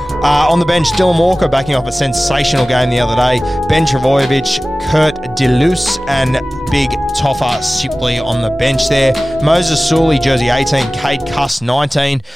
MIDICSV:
0, 0, Header, 1, 6, 480
1, 0, Start_track
1, 0, Key_signature, 4, "minor"
1, 0, Tempo, 821918
1, 57, Time_signature, 4, 2, 24, 8
1, 6701, End_track
2, 0, Start_track
2, 0, Title_t, "Soft synth lead"
2, 0, Program_c, 0, 80
2, 0, Note_on_c, 0, 83, 127
2, 462, Note_on_c, 0, 80, 103
2, 471, Note_off_c, 0, 83, 0
2, 792, Note_on_c, 0, 78, 82
2, 801, Note_off_c, 0, 80, 0
2, 1024, Note_off_c, 0, 78, 0
2, 1032, Note_on_c, 0, 77, 103
2, 1750, Note_on_c, 0, 81, 107
2, 1758, Note_off_c, 0, 77, 0
2, 1983, Note_off_c, 0, 81, 0
2, 1993, Note_on_c, 0, 80, 108
2, 2380, Note_on_c, 0, 78, 101
2, 2388, Note_off_c, 0, 80, 0
2, 2712, Note_on_c, 0, 81, 85
2, 2721, Note_off_c, 0, 78, 0
2, 2954, Note_on_c, 0, 78, 102
2, 2963, Note_off_c, 0, 81, 0
2, 3430, Note_on_c, 0, 83, 91
2, 3438, Note_off_c, 0, 78, 0
2, 3914, Note_on_c, 0, 80, 109
2, 3923, Note_off_c, 0, 83, 0
2, 4398, Note_on_c, 0, 78, 89
2, 4407, Note_off_c, 0, 80, 0
2, 4605, Note_on_c, 0, 75, 73
2, 4613, Note_off_c, 0, 78, 0
2, 4634, Note_on_c, 0, 76, 98
2, 4643, Note_off_c, 0, 75, 0
2, 5591, Note_on_c, 0, 77, 105
2, 5600, Note_off_c, 0, 76, 0
2, 6072, Note_on_c, 0, 80, 95
2, 6081, Note_off_c, 0, 77, 0
2, 6314, Note_on_c, 0, 78, 86
2, 6323, Note_off_c, 0, 80, 0
2, 6551, Note_on_c, 0, 77, 82
2, 6560, Note_off_c, 0, 78, 0
2, 6701, Note_off_c, 0, 77, 0
2, 6701, End_track
3, 0, Start_track
3, 0, Title_t, "Tine electric piano"
3, 0, Program_c, 1, 4
3, 0, Control_c, 1, 64, 127
3, 0, Note_on_c, 1, 49, 76
3, 0, Note_on_c, 1, 53, 58
3, 0, Note_on_c, 1, 61, 59
3, 0, Note_on_c, 1, 65, 63
3, 0, Note_on_c, 1, 69, 63
3, 0, Note_on_c, 1, 70, 59
3, 0, Note_on_c, 1, 71, 71
3, 0, Note_on_c, 1, 72, 59
3, 0, Note_on_c, 1, 73, 75
3, 61, Note_off_c, 1, 49, 0
3, 61, Note_on_c, 1, 49, 82
3, 64, Note_off_c, 1, 61, 0
3, 64, Note_off_c, 1, 65, 0
3, 64, Note_on_c, 1, 61, 81
3, 64, Note_on_c, 1, 65, 79
3, 68, Note_off_c, 1, 69, 0
3, 68, Note_on_c, 1, 69, 82
3, 70, Note_off_c, 1, 70, 0
3, 70, Note_on_c, 1, 70, 76
3, 107, Note_off_c, 1, 71, 0
3, 107, Note_on_c, 1, 71, 84
3, 110, Note_off_c, 1, 70, 0
3, 688, Note_off_c, 1, 49, 0
3, 689, Note_off_c, 1, 61, 0
3, 689, Note_off_c, 1, 65, 0
3, 691, Note_off_c, 1, 69, 0
3, 711, Note_off_c, 1, 71, 0
3, 781, Note_on_c, 1, 49, 65
3, 784, Note_on_c, 1, 61, 55
3, 786, Note_off_c, 1, 53, 0
3, 786, Note_on_c, 1, 53, 58
3, 788, Note_on_c, 1, 69, 60
3, 792, Note_off_c, 1, 73, 0
3, 792, Note_on_c, 1, 73, 75
3, 1198, Note_off_c, 1, 49, 0
3, 1200, Note_off_c, 1, 61, 0
3, 1201, Note_off_c, 1, 53, 0
3, 1202, Note_off_c, 1, 69, 0
3, 1204, Note_off_c, 1, 73, 0
3, 1263, Note_on_c, 1, 49, 64
3, 1264, Note_on_c, 1, 61, 61
3, 1267, Note_on_c, 1, 65, 59
3, 1270, Note_on_c, 1, 69, 66
3, 1271, Note_on_c, 1, 71, 58
3, 1309, Note_on_c, 1, 73, 75
3, 1311, Note_off_c, 1, 71, 0
3, 1679, Note_off_c, 1, 49, 0
3, 1679, Note_off_c, 1, 61, 0
3, 1681, Note_off_c, 1, 65, 0
3, 1683, Note_off_c, 1, 69, 0
3, 1702, Note_off_c, 1, 73, 0
3, 1748, Note_on_c, 1, 49, 56
3, 1750, Note_on_c, 1, 61, 57
3, 1751, Note_on_c, 1, 65, 56
3, 1752, Note_on_c, 1, 69, 55
3, 1756, Note_on_c, 1, 73, 69
3, 1952, Note_off_c, 1, 49, 0
3, 1953, Note_off_c, 1, 61, 0
3, 1954, Note_off_c, 1, 65, 0
3, 1954, Note_off_c, 1, 69, 0
3, 1956, Note_off_c, 1, 73, 0
3, 1983, Note_on_c, 1, 54, 85
3, 1984, Control_c, 1, 64, 0
3, 1986, Note_off_c, 1, 72, 0
3, 1986, Note_on_c, 1, 61, 76
3, 1988, Note_on_c, 1, 64, 83
3, 1990, Note_on_c, 1, 68, 75
3, 1991, Note_on_c, 1, 69, 82
3, 1994, Note_on_c, 1, 71, 101
3, 2100, Control_c, 1, 64, 127
3, 2295, Note_off_c, 1, 54, 0
3, 2296, Note_off_c, 1, 61, 0
3, 2297, Note_off_c, 1, 64, 0
3, 2298, Note_off_c, 1, 68, 0
3, 2298, Note_off_c, 1, 69, 0
3, 2300, Note_off_c, 1, 71, 0
3, 2375, Note_on_c, 1, 54, 59
3, 2375, Note_on_c, 1, 61, 55
3, 2378, Note_on_c, 1, 64, 58
3, 2379, Note_on_c, 1, 68, 52
3, 2381, Note_on_c, 1, 69, 54
3, 2382, Note_on_c, 1, 71, 67
3, 2656, Note_off_c, 1, 54, 0
3, 2656, Note_off_c, 1, 61, 0
3, 2658, Note_off_c, 1, 64, 0
3, 2658, Note_off_c, 1, 68, 0
3, 2659, Note_off_c, 1, 69, 0
3, 2660, Note_off_c, 1, 71, 0
3, 2703, Note_on_c, 1, 54, 66
3, 2704, Note_on_c, 1, 61, 59
3, 2707, Note_on_c, 1, 64, 61
3, 2709, Note_on_c, 1, 66, 55
3, 2711, Note_on_c, 1, 69, 56
3, 2712, Note_on_c, 1, 73, 67
3, 3119, Note_off_c, 1, 54, 0
3, 3119, Note_off_c, 1, 61, 0
3, 3121, Note_off_c, 1, 64, 0
3, 3122, Note_off_c, 1, 66, 0
3, 3123, Note_off_c, 1, 69, 0
3, 3124, Note_off_c, 1, 73, 0
3, 3185, Note_on_c, 1, 54, 65
3, 3185, Note_on_c, 1, 61, 63
3, 3188, Note_on_c, 1, 64, 63
3, 3190, Note_on_c, 1, 68, 64
3, 3191, Note_on_c, 1, 69, 62
3, 3192, Note_on_c, 1, 71, 76
3, 3661, Note_off_c, 1, 54, 0
3, 3661, Note_off_c, 1, 61, 0
3, 3662, Note_off_c, 1, 64, 0
3, 3663, Note_off_c, 1, 68, 0
3, 3664, Note_off_c, 1, 69, 0
3, 3664, Note_off_c, 1, 71, 0
3, 3664, Control_c, 1, 64, 0
3, 3666, Note_on_c, 1, 49, 76
3, 3668, Note_on_c, 1, 61, 67
3, 3669, Note_on_c, 1, 63, 72
3, 3670, Note_on_c, 1, 64, 69
3, 3673, Note_on_c, 1, 66, 63
3, 3675, Note_on_c, 1, 71, 79
3, 3765, Control_c, 1, 64, 127
3, 4481, Note_off_c, 1, 49, 0
3, 4482, Note_off_c, 1, 61, 0
3, 4483, Note_off_c, 1, 63, 0
3, 4483, Note_off_c, 1, 64, 0
3, 4485, Note_off_c, 1, 66, 0
3, 4486, Note_off_c, 1, 71, 0
3, 4626, Note_on_c, 1, 49, 70
3, 4628, Note_on_c, 1, 61, 59
3, 4630, Note_on_c, 1, 59, 62
3, 4631, Note_on_c, 1, 64, 57
3, 4633, Note_on_c, 1, 66, 56
3, 4636, Note_on_c, 1, 71, 73
3, 5040, Note_off_c, 1, 49, 0
3, 5042, Note_off_c, 1, 61, 0
3, 5043, Note_off_c, 1, 59, 0
3, 5043, Note_off_c, 1, 64, 0
3, 5044, Note_off_c, 1, 66, 0
3, 5045, Note_off_c, 1, 71, 0
3, 5101, Note_on_c, 1, 49, 69
3, 5103, Note_on_c, 1, 61, 60
3, 5105, Note_on_c, 1, 59, 67
3, 5107, Note_on_c, 1, 64, 64
3, 5107, Note_on_c, 1, 66, 64
3, 5109, Note_on_c, 1, 67, 63
3, 5147, Note_on_c, 1, 68, 71
3, 5150, Note_off_c, 1, 67, 0
3, 5518, Note_off_c, 1, 49, 0
3, 5519, Note_off_c, 1, 61, 0
3, 5520, Note_off_c, 1, 59, 0
3, 5521, Note_off_c, 1, 64, 0
3, 5521, Note_off_c, 1, 66, 0
3, 5541, Note_off_c, 1, 68, 0
3, 5583, Note_on_c, 1, 49, 66
3, 5584, Note_on_c, 1, 61, 60
3, 5586, Note_on_c, 1, 63, 62
3, 5589, Note_on_c, 1, 52, 55
3, 5590, Note_on_c, 1, 66, 55
3, 5592, Note_on_c, 1, 71, 69
3, 5789, Note_off_c, 1, 49, 0
3, 5790, Note_off_c, 1, 61, 0
3, 5791, Note_off_c, 1, 63, 0
3, 5792, Note_off_c, 1, 52, 0
3, 5793, Note_off_c, 1, 66, 0
3, 5794, Note_off_c, 1, 71, 0
3, 5821, Note_on_c, 1, 49, 94
3, 5823, Note_on_c, 1, 61, 84
3, 5825, Control_c, 1, 64, 0
3, 5825, Note_on_c, 1, 65, 79
3, 5827, Note_on_c, 1, 69, 72
3, 5828, Note_on_c, 1, 71, 90
3, 5935, Control_c, 1, 64, 127
3, 6133, Note_off_c, 1, 49, 0
3, 6134, Note_off_c, 1, 61, 0
3, 6135, Note_off_c, 1, 65, 0
3, 6137, Note_off_c, 1, 69, 0
3, 6137, Note_off_c, 1, 71, 0
3, 6211, Note_on_c, 1, 49, 68
3, 6214, Note_on_c, 1, 61, 60
3, 6215, Note_on_c, 1, 53, 55
3, 6218, Note_on_c, 1, 69, 58
3, 6221, Note_on_c, 1, 71, 69
3, 6494, Note_off_c, 1, 49, 0
3, 6495, Note_off_c, 1, 61, 0
3, 6496, Note_off_c, 1, 53, 0
3, 6497, Note_off_c, 1, 69, 0
3, 6499, Note_off_c, 1, 71, 0
3, 6540, Note_on_c, 1, 49, 67
3, 6542, Note_on_c, 1, 61, 59
3, 6545, Note_on_c, 1, 65, 61
3, 6548, Note_on_c, 1, 69, 62
3, 6550, Note_on_c, 1, 71, 75
3, 6701, Note_off_c, 1, 49, 0
3, 6701, Note_off_c, 1, 61, 0
3, 6701, Note_off_c, 1, 65, 0
3, 6701, Note_off_c, 1, 69, 0
3, 6701, Note_off_c, 1, 71, 0
3, 6701, End_track
4, 0, Start_track
4, 0, Title_t, "Upright bass"
4, 0, Program_c, 2, 32
4, 0, Note_on_c, 2, 36, 85
4, 60, Note_off_c, 2, 36, 0
4, 60, Note_on_c, 2, 37, 95
4, 258, Note_off_c, 2, 37, 0
4, 451, Note_on_c, 2, 32, 90
4, 847, Note_off_c, 2, 32, 0
4, 1504, Note_on_c, 2, 33, 76
4, 1624, Note_off_c, 2, 33, 0
4, 1746, Note_on_c, 2, 29, 78
4, 1941, Note_off_c, 2, 29, 0
4, 1978, Note_on_c, 2, 30, 95
4, 2177, Note_off_c, 2, 30, 0
4, 3182, Note_on_c, 2, 33, 89
4, 3379, Note_off_c, 2, 33, 0
4, 3571, Note_on_c, 2, 30, 79
4, 3645, Note_off_c, 2, 30, 0
4, 3663, Note_on_c, 2, 37, 90
4, 3859, Note_off_c, 2, 37, 0
4, 3902, Note_on_c, 2, 37, 105
4, 4099, Note_off_c, 2, 37, 0
4, 4293, Note_on_c, 2, 39, 89
4, 4688, Note_off_c, 2, 39, 0
4, 5821, Note_on_c, 2, 37, 97
4, 6019, Note_off_c, 2, 37, 0
4, 6701, End_track
5, 0, Start_track
5, 0, Title_t, "Muted upright bass strokes"
5, 3091, Note_on_c, 9, 29, 47
5, 3149, Note_off_c, 9, 29, 0
5, 6701, End_track
6, 0, Start_track
6, 0, Title_t, "Drums"
6, 54, Note_on_c, 9, 42, 82
6, 54, Note_on_c, 9, 62, 33
6, 54, Note_on_c, 9, 64, 73
6, 57, Note_on_c, 9, 36, 108
6, 112, Note_off_c, 9, 62, 0
6, 112, Note_off_c, 9, 64, 0
6, 113, Note_off_c, 9, 42, 0
6, 116, Note_off_c, 9, 36, 0
6, 202, Note_on_c, 9, 42, 36
6, 260, Note_off_c, 9, 42, 0
6, 298, Note_on_c, 9, 62, 26
6, 299, Note_on_c, 9, 42, 73
6, 357, Note_off_c, 9, 42, 0
6, 357, Note_off_c, 9, 62, 0
6, 440, Note_on_c, 9, 42, 42
6, 498, Note_off_c, 9, 42, 0
6, 529, Note_on_c, 9, 42, 67
6, 535, Note_on_c, 9, 62, 30
6, 544, Note_on_c, 9, 39, 78
6, 546, Note_on_c, 9, 38, 98
6, 588, Note_off_c, 9, 42, 0
6, 594, Note_off_c, 9, 62, 0
6, 603, Note_off_c, 9, 39, 0
6, 604, Note_off_c, 9, 38, 0
6, 679, Note_on_c, 9, 42, 32
6, 685, Note_on_c, 9, 63, 58
6, 738, Note_off_c, 9, 42, 0
6, 743, Note_off_c, 9, 63, 0
6, 775, Note_on_c, 9, 42, 53
6, 776, Note_on_c, 9, 36, 74
6, 778, Note_on_c, 9, 62, 23
6, 834, Note_off_c, 9, 42, 0
6, 835, Note_off_c, 9, 36, 0
6, 837, Note_off_c, 9, 62, 0
6, 919, Note_on_c, 9, 42, 41
6, 929, Note_on_c, 9, 38, 29
6, 977, Note_off_c, 9, 42, 0
6, 987, Note_off_c, 9, 38, 0
6, 1013, Note_on_c, 9, 42, 67
6, 1017, Note_on_c, 9, 36, 80
6, 1019, Note_on_c, 9, 62, 25
6, 1019, Note_on_c, 9, 63, 58
6, 1071, Note_off_c, 9, 42, 0
6, 1075, Note_off_c, 9, 36, 0
6, 1078, Note_off_c, 9, 62, 0
6, 1078, Note_off_c, 9, 63, 0
6, 1157, Note_on_c, 9, 42, 36
6, 1215, Note_off_c, 9, 42, 0
6, 1255, Note_on_c, 9, 42, 62
6, 1255, Note_on_c, 9, 62, 26
6, 1255, Note_on_c, 9, 63, 58
6, 1258, Note_on_c, 9, 36, 101
6, 1313, Note_off_c, 9, 42, 0
6, 1314, Note_off_c, 9, 62, 0
6, 1314, Note_off_c, 9, 63, 0
6, 1316, Note_off_c, 9, 36, 0
6, 1404, Note_on_c, 9, 42, 40
6, 1462, Note_off_c, 9, 42, 0
6, 1492, Note_on_c, 9, 42, 64
6, 1497, Note_on_c, 9, 62, 29
6, 1502, Note_on_c, 9, 39, 80
6, 1503, Note_on_c, 9, 38, 106
6, 1551, Note_off_c, 9, 42, 0
6, 1556, Note_off_c, 9, 62, 0
6, 1561, Note_off_c, 9, 39, 0
6, 1562, Note_off_c, 9, 38, 0
6, 1642, Note_on_c, 9, 42, 31
6, 1646, Note_on_c, 9, 36, 81
6, 1646, Note_on_c, 9, 38, 32
6, 1648, Note_on_c, 9, 63, 55
6, 1700, Note_off_c, 9, 42, 0
6, 1704, Note_off_c, 9, 38, 0
6, 1705, Note_off_c, 9, 36, 0
6, 1706, Note_off_c, 9, 63, 0
6, 1732, Note_on_c, 9, 42, 59
6, 1736, Note_on_c, 9, 64, 64
6, 1790, Note_off_c, 9, 42, 0
6, 1794, Note_off_c, 9, 64, 0
6, 1875, Note_on_c, 9, 42, 45
6, 1933, Note_off_c, 9, 42, 0
6, 1971, Note_on_c, 9, 42, 80
6, 1976, Note_on_c, 9, 36, 110
6, 1976, Note_on_c, 9, 62, 33
6, 1976, Note_on_c, 9, 64, 72
6, 2029, Note_off_c, 9, 42, 0
6, 2034, Note_off_c, 9, 36, 0
6, 2035, Note_off_c, 9, 62, 0
6, 2035, Note_off_c, 9, 64, 0
6, 2119, Note_on_c, 9, 42, 34
6, 2177, Note_off_c, 9, 42, 0
6, 2213, Note_on_c, 9, 42, 68
6, 2216, Note_on_c, 9, 36, 72
6, 2217, Note_on_c, 9, 63, 45
6, 2272, Note_off_c, 9, 42, 0
6, 2275, Note_off_c, 9, 36, 0
6, 2276, Note_off_c, 9, 63, 0
6, 2357, Note_on_c, 9, 42, 40
6, 2415, Note_off_c, 9, 42, 0
6, 2448, Note_on_c, 9, 42, 68
6, 2463, Note_on_c, 9, 39, 87
6, 2465, Note_on_c, 9, 38, 99
6, 2507, Note_off_c, 9, 42, 0
6, 2522, Note_off_c, 9, 39, 0
6, 2523, Note_off_c, 9, 38, 0
6, 2601, Note_on_c, 9, 42, 32
6, 2605, Note_on_c, 9, 63, 59
6, 2660, Note_off_c, 9, 42, 0
6, 2664, Note_off_c, 9, 63, 0
6, 2697, Note_on_c, 9, 36, 83
6, 2697, Note_on_c, 9, 42, 48
6, 2700, Note_on_c, 9, 62, 22
6, 2755, Note_off_c, 9, 42, 0
6, 2756, Note_off_c, 9, 36, 0
6, 2758, Note_off_c, 9, 62, 0
6, 2843, Note_on_c, 9, 42, 41
6, 2853, Note_on_c, 9, 38, 35
6, 2901, Note_off_c, 9, 42, 0
6, 2911, Note_off_c, 9, 38, 0
6, 2937, Note_on_c, 9, 42, 68
6, 2940, Note_on_c, 9, 62, 27
6, 2940, Note_on_c, 9, 63, 59
6, 2995, Note_off_c, 9, 42, 0
6, 2999, Note_off_c, 9, 62, 0
6, 2999, Note_off_c, 9, 63, 0
6, 3179, Note_on_c, 9, 42, 62
6, 3180, Note_on_c, 9, 36, 109
6, 3181, Note_on_c, 9, 62, 25
6, 3181, Note_on_c, 9, 63, 54
6, 3238, Note_off_c, 9, 36, 0
6, 3238, Note_off_c, 9, 42, 0
6, 3239, Note_off_c, 9, 62, 0
6, 3239, Note_off_c, 9, 63, 0
6, 3330, Note_on_c, 9, 42, 46
6, 3388, Note_off_c, 9, 42, 0
6, 3419, Note_on_c, 9, 42, 68
6, 3429, Note_on_c, 9, 39, 73
6, 3430, Note_on_c, 9, 38, 97
6, 3478, Note_off_c, 9, 42, 0
6, 3488, Note_off_c, 9, 39, 0
6, 3489, Note_off_c, 9, 38, 0
6, 3567, Note_on_c, 9, 63, 62
6, 3572, Note_on_c, 9, 42, 36
6, 3576, Note_on_c, 9, 38, 30
6, 3625, Note_off_c, 9, 63, 0
6, 3630, Note_off_c, 9, 42, 0
6, 3634, Note_off_c, 9, 38, 0
6, 3654, Note_on_c, 9, 64, 68
6, 3657, Note_on_c, 9, 42, 62
6, 3659, Note_on_c, 9, 36, 91
6, 3712, Note_off_c, 9, 64, 0
6, 3715, Note_off_c, 9, 42, 0
6, 3717, Note_off_c, 9, 36, 0
6, 3803, Note_on_c, 9, 42, 44
6, 3815, Note_on_c, 9, 64, 59
6, 3861, Note_off_c, 9, 42, 0
6, 3873, Note_off_c, 9, 64, 0
6, 3893, Note_on_c, 9, 64, 75
6, 3897, Note_on_c, 9, 42, 78
6, 3899, Note_on_c, 9, 36, 113
6, 3952, Note_off_c, 9, 64, 0
6, 3956, Note_off_c, 9, 42, 0
6, 3957, Note_off_c, 9, 36, 0
6, 4044, Note_on_c, 9, 42, 35
6, 4102, Note_off_c, 9, 42, 0
6, 4136, Note_on_c, 9, 63, 42
6, 4141, Note_on_c, 9, 42, 70
6, 4194, Note_off_c, 9, 63, 0
6, 4199, Note_off_c, 9, 42, 0
6, 4282, Note_on_c, 9, 42, 41
6, 4340, Note_off_c, 9, 42, 0
6, 4372, Note_on_c, 9, 42, 69
6, 4387, Note_on_c, 9, 39, 78
6, 4388, Note_on_c, 9, 38, 103
6, 4431, Note_off_c, 9, 42, 0
6, 4446, Note_off_c, 9, 39, 0
6, 4447, Note_off_c, 9, 38, 0
6, 4524, Note_on_c, 9, 42, 33
6, 4527, Note_on_c, 9, 63, 55
6, 4582, Note_off_c, 9, 42, 0
6, 4585, Note_off_c, 9, 63, 0
6, 4619, Note_on_c, 9, 62, 23
6, 4620, Note_on_c, 9, 36, 74
6, 4622, Note_on_c, 9, 42, 54
6, 4677, Note_off_c, 9, 62, 0
6, 4679, Note_off_c, 9, 36, 0
6, 4681, Note_off_c, 9, 42, 0
6, 4766, Note_on_c, 9, 42, 38
6, 4777, Note_on_c, 9, 38, 33
6, 4825, Note_off_c, 9, 42, 0
6, 4835, Note_off_c, 9, 38, 0
6, 4859, Note_on_c, 9, 42, 74
6, 4859, Note_on_c, 9, 62, 27
6, 4859, Note_on_c, 9, 63, 60
6, 4860, Note_on_c, 9, 36, 77
6, 4917, Note_off_c, 9, 62, 0
6, 4917, Note_off_c, 9, 63, 0
6, 4918, Note_off_c, 9, 42, 0
6, 4919, Note_off_c, 9, 36, 0
6, 5100, Note_on_c, 9, 63, 56
6, 5101, Note_on_c, 9, 36, 94
6, 5102, Note_on_c, 9, 42, 58
6, 5159, Note_off_c, 9, 63, 0
6, 5160, Note_off_c, 9, 36, 0
6, 5161, Note_off_c, 9, 42, 0
6, 5251, Note_on_c, 9, 42, 41
6, 5309, Note_off_c, 9, 42, 0
6, 5338, Note_on_c, 9, 62, 30
6, 5341, Note_on_c, 9, 42, 78
6, 5351, Note_on_c, 9, 39, 81
6, 5352, Note_on_c, 9, 38, 107
6, 5397, Note_off_c, 9, 62, 0
6, 5399, Note_off_c, 9, 42, 0
6, 5409, Note_off_c, 9, 39, 0
6, 5410, Note_off_c, 9, 38, 0
6, 5487, Note_on_c, 9, 63, 61
6, 5490, Note_on_c, 9, 36, 80
6, 5490, Note_on_c, 9, 42, 32
6, 5493, Note_on_c, 9, 38, 30
6, 5545, Note_off_c, 9, 63, 0
6, 5548, Note_off_c, 9, 42, 0
6, 5549, Note_off_c, 9, 36, 0
6, 5552, Note_off_c, 9, 38, 0
6, 5572, Note_on_c, 9, 64, 70
6, 5579, Note_on_c, 9, 42, 59
6, 5630, Note_off_c, 9, 64, 0
6, 5638, Note_off_c, 9, 42, 0
6, 5722, Note_on_c, 9, 42, 48
6, 5734, Note_on_c, 9, 64, 57
6, 5780, Note_off_c, 9, 42, 0
6, 5792, Note_off_c, 9, 64, 0
6, 5813, Note_on_c, 9, 62, 35
6, 5813, Note_on_c, 9, 64, 79
6, 5817, Note_on_c, 9, 42, 83
6, 5819, Note_on_c, 9, 36, 118
6, 5872, Note_off_c, 9, 62, 0
6, 5872, Note_off_c, 9, 64, 0
6, 5876, Note_off_c, 9, 42, 0
6, 5877, Note_off_c, 9, 36, 0
6, 5961, Note_on_c, 9, 42, 37
6, 6019, Note_off_c, 9, 42, 0
6, 6054, Note_on_c, 9, 62, 25
6, 6054, Note_on_c, 9, 63, 43
6, 6059, Note_on_c, 9, 36, 81
6, 6060, Note_on_c, 9, 42, 68
6, 6113, Note_off_c, 9, 62, 0
6, 6113, Note_off_c, 9, 63, 0
6, 6118, Note_off_c, 9, 36, 0
6, 6119, Note_off_c, 9, 42, 0
6, 6202, Note_on_c, 9, 42, 45
6, 6261, Note_off_c, 9, 42, 0
6, 6295, Note_on_c, 9, 42, 63
6, 6310, Note_on_c, 9, 39, 85
6, 6311, Note_on_c, 9, 38, 102
6, 6353, Note_off_c, 9, 42, 0
6, 6368, Note_off_c, 9, 39, 0
6, 6369, Note_off_c, 9, 38, 0
6, 6443, Note_on_c, 9, 63, 60
6, 6446, Note_on_c, 9, 42, 30
6, 6501, Note_off_c, 9, 63, 0
6, 6504, Note_off_c, 9, 42, 0
6, 6539, Note_on_c, 9, 36, 80
6, 6542, Note_on_c, 9, 42, 49
6, 6598, Note_off_c, 9, 36, 0
6, 6600, Note_off_c, 9, 42, 0
6, 6701, End_track
0, 0, End_of_file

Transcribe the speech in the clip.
Uh, on the bench, Dylan Walker backing off a sensational game the other day. Ben Trbojevic, Kurt De Luis, and Big Toffa Sipley on the bench there. Moses Suli, jersey 18. Cade Cust, 19.